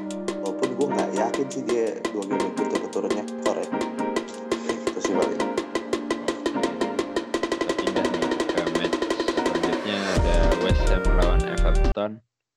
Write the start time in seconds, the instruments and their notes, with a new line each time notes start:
Already playing: analog synth pad G3 D#4 F4 D5
0.11 closed hi-hat
0.28 snare, closed hi-hat
0.46 closed hi-hat
0.63 snare, closed hi-hat
0.81 closed hi-hat
0.89 grand piano G3 D4 D#4 F4 A#4
0.99 snare, closed hi-hat
1.15 grand piano G3 D4 D#4 F4 A#4, closed hi-hat
1.34 snare, closed hi-hat
1.51 closed hi-hat
1.69 analog synth pad A#3 G4 G#4 C5, snare, closed hi-hat
1.87 closed hi-hat
2.05 snare, closed hi-hat
2.22 closed hi-hat
2.30 grand piano G#3 C4 D#4 G4 A#4
2.40 snare, closed hi-hat
2.56 grand piano G#3 C4 D#4 G4 A#4, closed hi-hat
2.75 snare, closed hi-hat
2.93 closed hi-hat
3.10 snare, closed hi-hat
3.28 closed hi-hat
3.46 snare, closed hi-hat
3.63 closed hi-hat
3.71 grand piano G#3 C4 D#4 G4 A#4
3.81 snare, closed hi-hat
3.97 grand piano G#3 C4 D#4 G4 A#4, closed hi-hat
4.16 snare, closed hi-hat
4.34 closed hi-hat
4.52 analog synth pad D4, snare, closed hi-hat, riser
4.69 snare, closed hi-hat
4.87 snare, closed hi-hat
5.05 snare, closed hi-hat
5.12 grand piano G#3 C4 D4 F4 A#4
5.22 snare, closed hi-hat
5.39 grand piano G#3 C4 D4 F4 A#4, snare, closed hi-hat
5.58 snare, closed hi-hat
5.75 snare, closed hi-hat
5.93 snare, closed hi-hat
6.11 snare, closed hi-hat
6.28 snare, closed hi-hat
6.46 snare, closed hi-hat
6.54 grand piano G#3 C4 D4 F4 A#4
6.63 snare, closed hi-hat
6.80 grand piano G#3 C4 D4 F4 A#4, snare, closed hi-hat
6.99 snare, closed hi-hat
7.16 analog synth pad B3 D#4 A#4 C#5, snare, closed hi-hat
7.34 snare, closed hi-hat
7.43 snare
7.52 snare, closed hi-hat
7.61 snare
7.69 snare, closed hi-hat
7.79 snare
7.87 snare, closed hi-hat
7.95 grand piano B3 C#4 D#4 F#4 A#4, snare
8.05 snare, closed hi-hat
8.14 snare
8.21 grand piano B3 C#4 D#4 F#4 A#4, snare, closed hi-hat
8.31 snare
8.40 snare, closed hi-hat
8.49 snare
8.58 snare, closed hi-hat
8.67 snare
8.75 snare, closed hi-hat
8.84 snare
8.93 snare, closed hi-hat
9.02 snare
9.10 snare, closed hi-hat
9.20 snare
9.28 snare, closed hi-hat
9.36 grand piano B3 C#4 D#4 F#4 A#4, snare
9.46 snare, closed hi-hat, reverse cymbal
9.55 snare
9.62 grand piano B3 C#4 D#4 F#4 A#4, snare, closed hi-hat
9.73 snare
10.14 sub bass D#1, analog synth pad F3 G4 D5, grand piano G3 D4 D#4 F4, kick, closed hi-hat, crash
10.19 grand piano A#4
10.34 closed hi-hat
10.43 sub bass D#1, snare
10.52 alto saxophone C5, snare, closed hi-hat
10.61 snare
10.69 sub bass D#1, kick, closed hi-hat
10.77 grand piano G3 D4 D#4 F4 A#4
10.87 alto saxophone A#4, closed hi-hat
11.03 sub bass D#1, grand piano G3 D4 D#4 F4 A#4, closed hi-hat
11.22 alto saxophone G4, snare, closed hi-hat
11.31 sub bass A#1
11.40 closed hi-hat
11.49 alto saxophone F4
11.58 sub bass D#1, closed hi-hat
11.75 alto saxophone G4, closed hi-hat
11.84 sub bass D#1, snare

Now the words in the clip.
Walaupun gue nggak yakin sih dia dua game week berturut-turutnya kore ya. Itu sih paling. Oke kita pindah nih ke match selanjutnya ada West Ham melawan Everton.